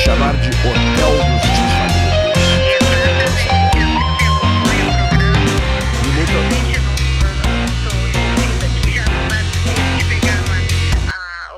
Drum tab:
CC |x---x---x---x---|x---x---x---x---|x---x---x-------|x---------------|
RD |----------------|----------------|----------------|--x-x-x-x-x-x-x-|
SD |--------o----o--|--------o-------|--------o------o|---o----o-------|
T1 |----------------|----------------|------------o---|----------------|
T2 |----------------|----------------|--------------o-|----------------|
BD |o---------------|----------------|o---------------|o-------------o-|

CC |----------------|----------------|
RD |x-x-x-x-x-x-x-x-|x-x-x-x-x-x-x-x-|
SD |--------o-------|---o----o-------|
T1 |----------------|----------------|
T2 |----------------|----------------|
BD |o-----------o-o-|--------------o-|